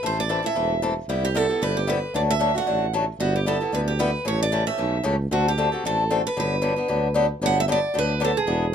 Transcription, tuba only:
0.03 0.45 A1 medium
0.55 0.98 E1 medium
1.08 1.51 C2 medium
1.61 2.04 G1 medium
2.14 2.57 D2 medium
2.67 3.09 A1 medium
3.19 3.62 G1 medium
3.73 4.15 D2 medium
4.25 4.68 A1 medium
4.78 5.01 B1 medium
5.05 5.27 C#2 medium
5.31 5.73 D2 medium
5.84 6.26 A1 medium
6.37 6.79 G1 medium
6.89 7.31 D2 medium
7.41 7.83 G1 medium
7.94 8.36 D2 medium
8.46 8.75 E1 medium

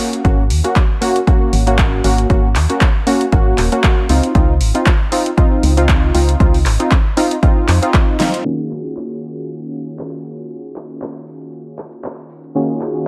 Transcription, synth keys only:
0.00 0.22 A#3 medium
0.00 0.22 C#4 medium
0.00 0.22 F#4 medium
0.24 0.43 A#3 medium
0.24 0.43 C#4 medium
0.24 0.43 F#4 medium
0.64 0.81 A#3 medium
0.64 0.81 C#4 medium
0.64 0.81 F#4 medium
1.01 1.20 A#3 medium
1.01 1.20 C#4 medium
1.01 1.20 F#4 medium
1.27 1.63 A#3 medium
1.27 1.64 C#4 medium
1.27 1.64 F#4 medium
1.67 2.01 A#3 medium
1.67 2.02 C#4 medium
1.67 2.02 F#4 medium
2.04 2.27 A#3 medium
2.04 2.27 C#4 medium
2.04 2.27 F#4 medium
2.30 2.48 A#3 medium
2.30 2.48 C#4 medium
2.30 2.48 F#4 medium
2.69 2.86 A#3 medium
2.69 2.86 C#4 medium
2.69 2.87 F#4 medium
3.07 3.25 A#3 medium
3.07 3.25 C#4 medium
3.07 3.25 F#4 loud
3.32 3.69 A#3 medium
3.32 3.69 C#4 medium
3.32 3.69 F#4 medium
3.72 4.06 A#3 medium
3.72 4.07 C#4 medium
3.72 4.07 F#4 medium
4.09 4.32 C4 medium
4.09 4.32 D#4 medium
4.09 4.32 F4 medium
4.35 4.53 C4 medium
4.35 4.53 D#4 medium
4.35 4.54 F4 medium
4.74 4.91 C4 medium
4.74 4.92 D#4 medium
4.74 4.92 F4 medium
5.12 5.30 C4 medium
5.12 5.30 D#4 medium
5.12 5.30 F4 medium
5.37 5.74 C4 medium
5.37 5.74 D#4 medium
5.37 5.74 F4 medium
5.77 6.12 C4 medium
5.77 6.12 D#4 medium
5.77 6.12 F4 loud
6.14 6.37 C4 medium
6.14 6.37 D#4 medium
6.14 6.38 F4 medium
6.40 6.58 C4 medium
6.40 6.59 D#4 medium
6.40 6.59 F4 medium
6.79 6.96 C4 medium
6.79 6.97 D#4 medium
6.79 6.97 F4 medium
7.17 7.35 C4 medium
7.17 7.35 D#4 medium
7.17 7.36 F4 loud
7.42 7.79 C4 medium
7.42 7.79 D#4 medium
7.42 7.79 F4 medium
7.82 8.17 C4 medium
7.82 8.17 D#4 medium
7.82 8.17 F4 medium
8.19 8.42 C4 medium
8.19 8.43 D#4 medium
8.19 8.43 F4 medium
8.45 12.52 D#3 medium
8.45 12.53 A#3 medium
8.45 12.53 C#4 medium
8.45 12.53 F4 medium
8.45 12.53 F#4 medium
8.45 12.53 G#4 medium
12.55 13.07 D#3 medium
12.55 13.07 A#3 medium
12.55 13.07 C#4 medium
12.55 13.07 F4 medium
12.55 13.07 F#4 medium
12.55 13.07 G#4 medium

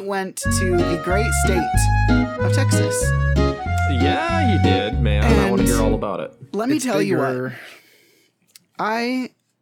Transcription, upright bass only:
0.45 0.87 F#1 medium
1.10 1.52 C#2 medium
1.74 2.15 G#1 medium
2.39 2.80 G#2 medium
3.01 3.42 C#2 medium
3.66 4.07 F2 medium
4.29 4.70 F#2 medium
4.93 5.35 C#2 medium
5.59 5.91 F#1 medium

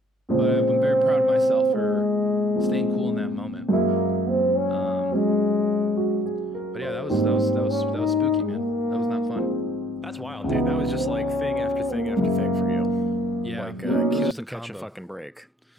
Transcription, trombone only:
0.33 1.75 C4 medium
1.74 3.43 G#3 medium
3.73 4.30 A#3 medium
4.29 4.58 C4 medium
4.57 5.15 C#4 medium
5.14 6.25 G#3 medium
7.13 7.72 C4 medium
7.71 7.98 C#4 medium
7.97 8.44 D#4 medium
8.42 8.56 G#3 medium
8.55 9.65 A#3 medium
10.51 10.97 B3 medium
10.95 11.08 C4 medium
11.06 11.94 C#4 medium
11.92 13.61 A#3 medium
13.90 14.31 C#4 medium

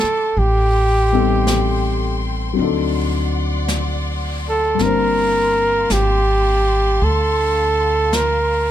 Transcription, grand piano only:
0.00 0.35 F3 soft
0.00 0.36 A#3 soft
0.00 0.37 C4 soft
0.00 0.37 D4 soft
0.00 0.38 C5 soft
1.13 2.58 G3 soft
1.13 2.58 B3 soft
1.13 2.55 C4 soft
1.13 2.58 D#4 soft
1.13 2.59 A4 soft
2.53 4.77 F#3 soft
2.53 4.78 C4 soft
2.59 4.80 D4 soft
2.59 4.81 D#4 soft
2.64 4.82 A4 soft
4.75 8.70 G3 soft
4.75 8.70 A#3 soft
4.81 8.70 C4 soft
4.81 8.70 D4 soft
4.85 8.70 C5 soft

